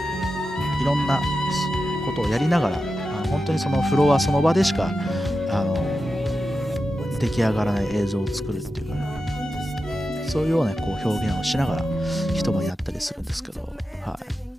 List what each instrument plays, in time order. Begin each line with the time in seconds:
Already playing: grand piano C#2 C#3 F#3 A#3 E4 F#4 G4, violin A#5
0.12 grand piano F#3
0.35 grand piano F#4
0.56 grand piano D2, violin B5
0.79 grand piano B3
1.03 grand piano F#3
1.25 grand piano D3
1.46 grand piano F#3
1.71 grand piano F#4
1.92 grand piano E4
2.14 grand piano F#4
2.37 grand piano G4, violin F#5
2.59 grand piano F#4
2.82 grand piano F#3, violin E5
3.04 grand piano F#4, violin F#5
3.26 grand piano G2, violin G5
3.48 grand piano B3
3.71 grand piano G3
3.93 grand piano E3
4.14 grand piano G2
4.36 grand piano B3
4.59 grand piano G3, violin F5
4.82 grand piano F3
5.06 grand piano F#2, violin C#5
5.29 grand piano A#3
5.54 grand piano E3
5.77 grand piano C#3
6.02 grand piano B1, violin C#5
6.25 grand piano B3
6.49 grand piano D3
6.74 grand piano F#2
6.97 grand piano D3, violin B4
7.22 grand piano F#4
7.46 grand piano E4
7.69 grand piano F#4
7.93 grand piano G4
8.18 grand piano F#4
8.41 grand piano D3
8.65 grand piano F#4
8.88 grand piano D2, violin F#5
9.12 grand piano D3
9.35 grand piano B3
9.59 grand piano D3
9.83 grand piano F#4, violin E5
10.06 grand piano B3
10.30 grand piano F#4, violin D5
10.53 grand piano B3
10.77 grand piano D3, violin F#5
11.00 grand piano B3
11.22 grand piano D3
11.44 grand piano B3
11.66 grand piano E2, violin C#5
11.91 grand piano E3
12.14 grand piano G3
12.36 grand piano C#4
12.59 grand piano G4, violin D5